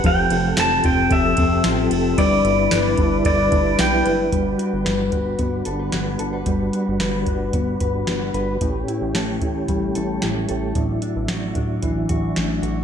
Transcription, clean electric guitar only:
X:1
M:4/4
L:1/16
Q:1/4=112
K:G
V:1 name="Clean electric guitar"
=F,2 =F2 A2 C2 A2 C2 F2 A2 | G,2 E2 B2 D2 A B D2 D E B2 | G,2 F2 B2 F2 B,2 A B F2 A B | G,2 F2 B2 F2 B,2 B2 F2 B2 |
A,,2 E2 A2 E2 G,2 A2 E2 A2 | A,,2 D2 F2 D2 E,2 F2 D2 F2 |]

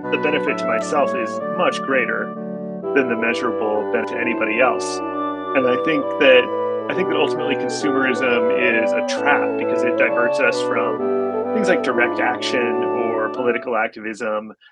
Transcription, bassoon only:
X:1
M:3/4
L:1/8
Q:1/4=132
K:D
V:1 name="Bassoon" clef=bass
B,,2 A,,2 A,,2 | D,2 D,2 D,2 | [K:G] G,,6 | F,,6 |
G,,4 A,,2 | B,,4 A,,2 | [K:D] G,,4 A,,2 | A,,2 C,2 B,,2 |
G,,4 ^G,,2 | A,,4- A,, z |]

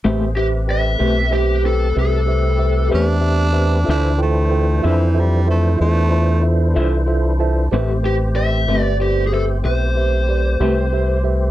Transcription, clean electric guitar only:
X:1
M:12/8
L:1/8
Q:3/8=62
K:Am
V:1 name="Clean electric guitar"
[A,CGB] z2 [A,CGB] z4 z [A,CGB] z2 | [DFce] z2 [DFce] z4 z [DFce] z2 | [A,CGB] z2 [A,CGB] z4 z [A,CGB] z2 |]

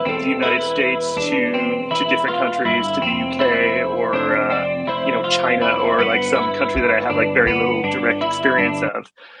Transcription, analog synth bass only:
X:1
M:4/4
L:1/8
Q:1/4=81
K:C
V:1 name="Analog synth bass" clef=bass
E,,,3 E,,,2 E,,,2 G,,, | F,,,3 F,,,2 F,,,3 | G,,,3 G,,,2 G,,,2 G,,, |]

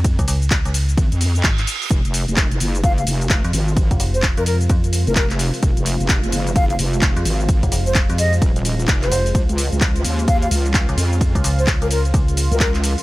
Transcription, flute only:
X:1
M:4/4
L:1/16
Q:"Swing 16ths" 1/4=129
K:Fphr
V:1 name="Flute"
z16 | z8 f f z6 | z3 c z B B z4 B B z3 | z8 f f z6 |
z3 c z2 e z6 c3 | z8 f f z6 | z3 c z B B z4 B B z3 |]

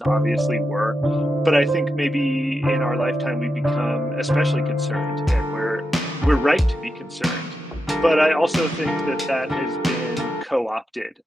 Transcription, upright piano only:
X:1
M:4/4
L:1/16
Q:"Swing 16ths" 1/4=92
K:Dm
V:1 name="Upright piano"
c2 d4 d2 z2 c z4 z | c2 d4 d2 z2 c z4 z | z16 | z16 |]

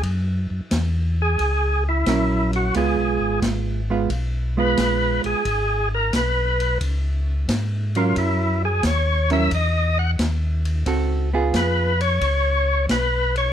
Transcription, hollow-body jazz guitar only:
X:1
M:4/4
L:1/8
Q:"Swing" 1/4=89
K:Dbmix
V:1 name="Hollow-body jazz guitar"
z6 [G,D_FB]2 | [A,CF]3 [A,CF] z [A,CF]3 | z6 z [G,DB]- | [G,DB]2 z [G,D_FB] z4 |
[=CG=A] [_CF_A]2 z4 z |]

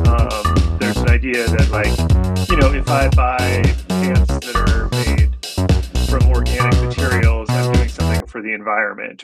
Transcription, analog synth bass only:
X:1
M:4/4
L:1/16
Q:"Swing 16ths" 1/4=117
K:Bmix
V:1 name="Analog synth bass" clef=bass
E,, B,,, z E,,,3 G,, B,,, z3 E,, z G,, B,,, E,, | F,,3 F,,,3 B,, C,, z2 F,,,3 z F,,2- | F,, C,, z F,,,3 B,, C,, z3 F,, F,, z B,,, B,,, | B,,,3 B,,3 E,, F,, z2 B,,3 z E,,2 |]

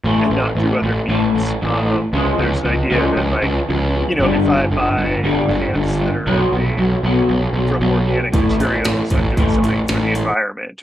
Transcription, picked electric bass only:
X:1
M:4/4
L:1/8
Q:1/4=116
K:Amix
V:1 name="Picked electric bass" clef=bass
A,,, A,,, A,,, A,,, A,,, A,,, A,,,2 | C,, C,, C,, C,, C,, C,, C,,2 | G,,, G,,, G,,, G,,, G,,, G,,, G,,,2 | B,,, B,,, B,,, B,,, B,,, B,,, B,,,2 |
A,,, A,,, A,,, A,,, A,,, A,,, A,,,2 |]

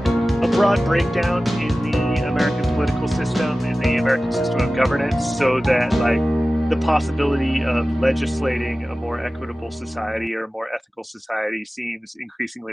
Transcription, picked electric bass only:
X:1
M:4/4
L:1/16
Q:"Swing 16ths" 1/4=116
K:Ebmix
V:1 name="Picked electric bass" clef=bass
B,,,2 z B,,, B,,,2 D,,2 B,,,2 B,,,2 B,,,2 B,,,2 | =B,,,2 z B,,, B,,,2 ^D,,2 B,,,2 B,,,2 B,,,2 B,,,2 | B,,,2 z B,,, B,,,2 C,,2 B,,,2 B,,,2 B,,,2 B,,,2 | E,,16- |
E,,16 |]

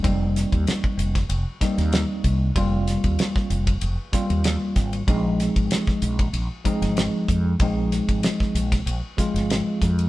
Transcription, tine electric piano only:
X:1
M:4/4
L:1/8
Q:"Swing 16ths" 1/4=95
K:Fm
V:1 name="Tine electric piano"
[G,B,CE]4 z [G,B,CE]3 | [G,B,CF]4 z [G,B,CF]3 | [F,A,CE]4 z [F,A,CE]3 | [F,A,CE]4 z [F,A,CF]3 |]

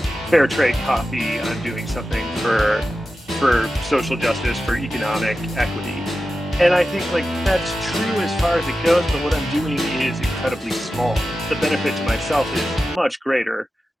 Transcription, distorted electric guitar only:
X:1
M:4/4
L:1/8
Q:1/4=130
K:Amix
V:1 name="Distorted electric guitar" clef=bass
[A,,E,A,] [A,,E,] [G,,D,G,] [=C,G,=C] [A,,E,] [D,A,D] [A,,E,] [A,,E,] | [A,,E,] [E,B,E] [=C,G,=C] [D,A,D] [A,,E,] z [E,B,E] [D,A,D] | [A,,E,A,] [A,,E,] [G,,D,G,] [=C,G,=C] [A,,E,] [D,A,D] [A,,E,] [A,,E,] | [G,,D,G,]4 [D,A,D]2 [E,B,E]2 |
[A,,E,A,]2 [G,DG]2 [A,,E,A,]2 [E,B,E] [D,A,D] | [=C,G,=C] [A,,E,] [A,,E,A,] [A,,E,] [G,,D,G,] z2 [A,,E,] | [A,,E,A,]2 [G,DG]2 [A,,E,A,]2 [E,B,E] [D,A,D] |]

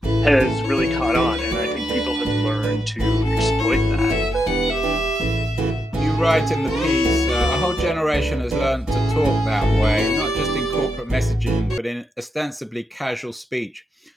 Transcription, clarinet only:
X:1
M:4/4
L:1/8
Q:"Swing" 1/4=163
K:A
V:1 name="Clarinet"
E C2 E2 E E E | F D6 z | E C2 E2 E A B | B =G3 z4 |
C C C C E3 F- | F2 z6 | C C C2 C D E =G- | =G3 z4 F |]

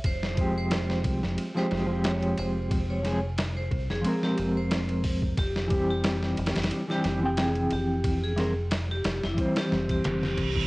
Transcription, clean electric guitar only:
X:1
M:4/4
L:1/16
Q:"Swing 16ths" 1/4=90
K:Fm
V:1 name="Clean electric guitar"
z2 [F,A,CG]6- [F,A,CG] [F,A,CG]2 [F,A,CG]4- [F,A,CG]- | [F,A,CG]2 [F,A,CA] z4 z [F,A,CB]8 | z2 [=E,G,CG]6- [E,G,CG] [E,G,CG]2 [E,Cg]4- [E,Cg]- | [=E,Cg]2 [E,G,CB] z4 z [E,G,Cc]8 |]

